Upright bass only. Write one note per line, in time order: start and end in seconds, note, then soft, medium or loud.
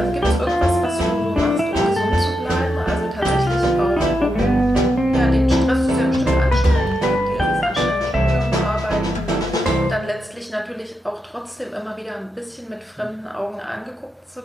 0.00 0.23 B1 medium
0.24 0.61 D2 medium
0.62 0.98 F2 medium
1.00 1.36 G2 medium
1.37 1.74 A2 medium
1.75 2.11 G2 medium
2.12 2.49 F2 medium
2.50 2.86 E2 medium
2.87 3.24 D2 medium
3.25 3.61 C2 loud
3.62 3.99 B1 medium
4.00 4.37 A1 medium
4.38 4.74 G1 medium
4.75 5.12 B1 medium
5.13 5.50 C2 medium
5.51 5.87 D2 medium
5.88 6.25 E2 medium
6.26 6.63 C2 medium
6.64 6.94 G1 medium
7.02 7.34 G1 medium
7.39 7.71 A1 medium
7.77 8.09 B1 medium
8.14 8.75 C2 medium
8.90 9.50 G1 medium
9.66 9.88 C2 medium